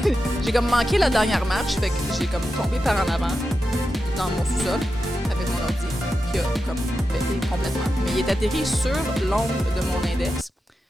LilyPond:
<<
  \new Staff \with { instrumentName = "Supersaw synth" } { \time 4/4 \key d \minor \tempo 4 = 138 r16 <bes' d''>8 r16 <d'' f''>8 r16 <bes' g''>2 r16 | <a' c''>8 r16 <c'' e''>8. r16 <c'' e''>8. r16 <a' c''>8 r8. | r16 <a' c''>8 r16 <g' bes'>8 r16 <f' a'>2 r16 | <bes' d''>8 r16 <d'' f''>8. r16 <d'' f''>8. r16 <bes' d''>8 r8. |
r16 <e' c''>8 r16 <g' bes'>8 r16 <c' a'>2 r16 | <a' c''>8 r16 <c'' e''>8. r16 <c'' e''>8. r16 <a' c''>8 r8. | }
  \new Staff \with { instrumentName = "String section" } { \time 4/4 \key d \minor <d g bes g'>8 <d g bes g'>8 <d g bes g'>16 <d g bes g'>8 <d g bes g'>16 <d g bes g'>8 <d g bes g'>8 <d g bes g'>16 <d g bes g'>8 <d g bes g'>16 | <d a c' f'>8 <d a c' f'>8 <d a c' f'>16 <d a c' f'>8 <d a c' f'>16 <d a c' f'>8 <d a c' f'>8 <d a c' f'>16 <d a c' f'>8 <d a c' f'>16 | <d g bes g'>8 <d g bes g'>8 <d g bes g'>16 <d g bes g'>8 <d g bes g'>16 <d g bes g'>8 <d g bes g'>8 <d g bes g'>16 <d g bes g'>8 <d g bes g'>16 | <d bes c' f'>8 <d bes c' f'>8 <d bes c' f'>16 <d bes c' f'>8 <d bes c' f'>16 <d bes c' f'>8 <d bes c' f'>8 <d bes c' f'>16 <d bes c' f'>8 <d bes c' f'>16 |
<e bes c' g'>8 <e bes c' g'>8 <e bes c' g'>16 <e bes c' g'>8 <e bes c' g'>16 <e bes c' g'>8 <e bes c' g'>8 <e bes c' g'>16 <e bes c' g'>8 <e bes c' g'>16 | <d a c' f'>8 <d a c' f'>8 <d a c' f'>16 <d a c' f'>8 <d a c' f'>16 <d a c' f'>8 <d a c' f'>8 <d a c' f'>16 <d a c' f'>8 <d a c' f'>16 | }
  \new Staff \with { instrumentName = "Synth pluck" } { \clef bass \time 4/4 \key d \minor d16 bes16 d16 d'16 r8 d16 g'16 d16 bes16 d16 d'16 r8 d16 g'16 | c16 f16 c16 a16 r8 c16 c'16 c16 f16 c16 a16 r8 c16 c'16 | d16 bes16 d16 d'16 r8 d16 g'16 d16 bes16 d16 d'16 r8 d16 g'16 | c16 f16 c16 bes16 r8 c16 c'16 c16 f16 c16 bes16 r8 c16 c'16 |
c16 g16 c16 bes16 r8 c16 c'16 c16 g16 c16 bes16 r8 c16 c'16 | c16 f16 c16 a16 r8 c16 c'16 c16 f16 c16 a16 r8 c16 c'16 | }
  \new Staff \with { instrumentName = "Analog synth bass" } { \clef bass \time 4/4 \key d \minor r16 g,,16 g,,16 f,,16 r16 g,,16 g,,16 g,,16 r16 g,,16 f,,16 g,,16 r16 g,,16 g,,16 g,,16 | r16 d,16 d,16 c,16 r16 d,16 d,16 d,16 r16 d,16 d,16 d,16 r16 d,16 d,16 d,16 | r16 g,,16 g,,16 f,,16 r16 g,,16 g,,16 g,,16 r16 g,,16 g,,16 g,,16 r16 g,,16 g,,16 g,,16 | r16 bes,,16 bes,,16 f,,16 r16 bes,,16 bes,,16 bes,,16 r16 bes,,16 bes,,16 bes,,16 r16 bes,,16 bes,,16 bes,,16 |
r16 c,16 c,16 bes,,16 r16 c,16 c,16 c,16 r16 c,16 g,,16 g,,16 r16 g,,16 c,16 c,16 | r16 d,16 d,16 c,16 r16 d,16 d,16 d,16 r16 d,16 d,16 d,16 r16 d,16 d,16 d,16 | }
  \new DrumStaff \with { instrumentName = "Drums" } \drummode { \time 4/4 <hh bd>16 hh16 <cgho hho bd>16 hh16 <hh bd sn>16 hh16 <hho sn>16 hh16 <hh bd>16 <cgho hh>16 <cgho hho sn>16 hh16 <hh bd sn>16 hh16 hho16 hh16 | <cymc hh bd cymr>16 hh16 <hho cymr>16 hh16 <hh bd cymr sn>16 hh16 <hho cymr>16 hh16 <hh bd cymr>16 hh16 <hho bd cymr>16 hh16 <hh bd cymr sn>16 <cgho hh>16 <hho cymr>16 hh16 | <hh bd cymr>16 hh16 <cgho hho bd cymr>16 hh16 <hh bd cymr sn>16 hh16 <hho cymr>16 hh16 <hh bd cymr>16 <cgho hh>16 <cgho hho cymr sn>16 hh16 <hh bd cymr sn>16 hh16 <hho cymr>16 hh16 | <hh bd cymr>16 hh16 <hho cymr>16 hh16 <hh bd cymr sn>16 hh16 <hho cymr>16 hh16 <hh bd cymr>16 hh16 <hho bd cymr>16 hh16 <hh bd cymr sn>16 <cgho hh>16 <hho cymr>16 hh16 |
<hh bd cymr>16 hh16 <cgho hho bd cymr>16 hh16 <hh bd cymr sn>16 hh16 <hho cymr>16 hh16 <hh bd cymr>16 <cgho hh>16 <cgho hho cymr sn>16 hh16 <hh bd cymr sn>16 hh16 <hho cymr>16 hh16 | <hh bd cymr>16 hh16 <hho cymr>16 hh16 <hh bd cymr sn>16 hh16 <hho cymr>16 hh16 <hh bd cymr>16 hh16 <hho bd cymr>16 hh16 <hh bd cymr sn>16 <cgho hh>16 <hho cymr>16 hh16 | }
>>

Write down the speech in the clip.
j'ai comme manqué la dernière marche, fait que j'ai comme tombé par en avant dans mon sous-sol avec mon ordi qui a comme pété complètement. Mais il est atterri sur l'ongle de mon index,